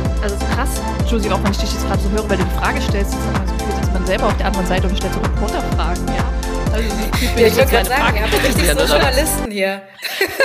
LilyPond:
<<
  \new Staff \with { instrumentName = "Digital synth lead" } { \time 4/4 \key c \major \tempo 4 = 127 e''8 r16 g''8. a''8 d''16 r16 g''16 r8 e''8. | e''8 r16 g''8. a''8 d''16 r16 g''8 r16 a''16 g''8 | f''8 r16 g''8. a''8 d''16 r16 g''16 r8 f''8. | f''8 r16 g''8. a''8 d''16 r16 g''16 r8 f''8. |
g''8 r16 a''8. g''8 f''16 r16 a''16 r8 g''8. | }
  \new Staff \with { instrumentName = "Analog synth pad" } { \time 4/4 \key c \major << { <a' e''>1~ | <a' e''>1 | f'1~ | f'1 |
<d' b'>1 | } \\ { c'1~ | c'1~ | c'1~ | c'1 |
g1 | } >> }
  \new Staff \with { instrumentName = "Supersaw synth" } { \time 4/4 \key c \major <a c' e' c'' e''>8 r16 <a c' e' c'' g''>8. <a c' e' c'' a''>8 <a c' e' c'' d''>16 r16 <a c' e' c'' g''>16 r8 <a c' e' c'' e''>8. | <a c' e' c'' e''>8 r16 <a c' e' c'' g''>8. <a c' e' c'' a''>8 <a c' e' c'' d''>16 r16 <a c' e' c'' g''>8 r16 <a c' e' c'' a''>16 <a c' e' c'' g''>8 | <a c' f' c'' f''>8 r16 <a c' f' c'' g''>8. <a c' f' c'' a''>8 <a c' f' c'' d''>16 r16 <a c' f' c'' g''>16 r8 <a c' f' c'' f''>8. | <a c' f' c'' f''>8 r16 <a c' f' c'' g''>8. <a c' f' c'' a''>8 <a c' f' c'' d''>16 r16 <a c' f' c'' g''>16 r8 <a c' f' c'' f''>8. |
<b d' g' d'' g''>8 r16 <b d' g' d'' a''>8. <b d' g' d'' g''>8 <b d' g' d'' f''>16 r16 <b d' g' d'' a''>16 r8 <b d' g' d'' g''>8. | }
  \new Staff \with { instrumentName = "Detuned saw bass" } { \clef bass \time 4/4 \key c \major c,8. c,8. c,8 c,8 c,8. c,8. | c,8. c,8. c,8 c,8 c,8. c,16 c,8 | f,,8. f,,8. f,,8 f,,8 f,,8. f,,8. | f,,8. f,,8. f,,8 f,,8 f,,8. f,8. |
g,,8. g,,8. g,,8 g,,8 g,,8. g,,8. | }
  \new DrumStaff \with { instrumentName = "Drums" } \drummode { \time 4/4 <hh bd>16 hh16 hho16 hh16 <hc hh bd>8 hho16 hh16 <hh bd>16 hh16 hho16 hh16 <hc hh bd>8 hho16 hh16 | <hh bd>16 hh16 hho16 hh16 <hc hh bd>8 hho16 hh16 <hh bd>16 hh16 hho16 hh16 <hc hh bd>8 hho16 hh16 | <hh bd>16 hh16 hho16 hh16 <hc hh bd>8 hho16 hh16 <hh bd>16 hh16 hho16 hh16 <hc hh bd>8 hho16 hh16 | <hh bd>16 hh16 hho16 hh16 <hc hh bd>8 hho16 hh16 <hh bd>16 hh16 hho16 hh16 <hc hh bd>8 hho16 hh16 |
<hh bd>16 hh16 hho16 hh16 <hc hh bd>8 hho16 hh16 <hh bd>16 hh16 hho16 hh16 <hc hh bd>8 hho16 hh16 | }
>>